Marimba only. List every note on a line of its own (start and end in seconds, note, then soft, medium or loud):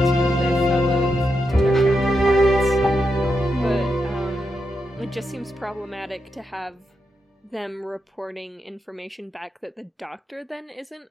0.24 0.50 C3 soft
0.67 0.93 C3 soft
1.11 1.36 C3 soft
1.53 1.79 C3 medium
1.97 2.22 C4 soft
2.39 2.65 C3 soft
2.82 3.08 C3 medium
3.25 3.51 C3 medium
4.11 4.36 C3 medium
4.54 4.79 C3 medium
4.96 5.22 C3 medium
5.40 5.65 C4 soft
6.68 6.94 G2 soft
7.11 7.37 G2 soft
7.97 8.22 G2 soft